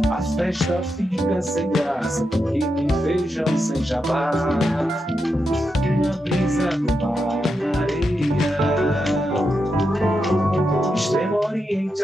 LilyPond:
<<
  \new Staff \with { instrumentName = "Tine electric piano" } { \time 5/4 \key g \mixolydian \tempo 4 = 105 d'4 c'4 d'8 d'4 e'4 d'8 | g'4 e'4 e'8 g'4 f''4 e'8 | d'4 c'4 d'8 d'4 e'4 d'8 | a'4 d'4 e'8 f'4 d'4 e'8 | }
  \new Staff \with { instrumentName = "Hollow-body jazz guitar" } { \time 5/4 \key g \mixolydian r1 r4 | r1 r4 | r1 r4 | <f a b e'>4 r16 <f a b g'>4 r16 <f a b e'>4 r16 <f a b e'>4 r16 | }
  \new Staff \with { instrumentName = "Double bass" } { \clef bass \time 5/4 \key g \mixolydian r16 d,8. f,8 r8 f,2 f,4 | e,8 r8 e16 r16 d,8 e8 e16 e,16 e4~ e16 d,8 r16 | c,16 b,,8. c,8 r8 c,4. b,,8 a,,8 g,,8 | g,,8 g,,16 g,8. b,,8 g,,16 r16 g,16 r16 g,16 g,,8 r4 r16 | }
  \new DrumStaff \with { instrumentName = "Drums" } \drummode { \time 5/4 <hh bd>8 hh8 <hh sn>8 hh8 hh8 hh8 <hh sn>8 hh8 hh8 hh8 | <hh bd>8 hh8 <hh sn>8 hh8 hh8 hh8 <hh sn>8 hh8 hh8 hh8 | <hh bd>8 hh8 <hh sn>8 hh8 <hh bd>8 hh8 <hh sn>8 <hh bd>8 \tuplet 3/2 { <bd sn>8 sn8 sn8 } | r4 r4 r4 r4 r4 | }
>>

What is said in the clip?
a festa fica sem graça, e tem feijão sem jabá. Uma brisa do mar na areia, extremo oriente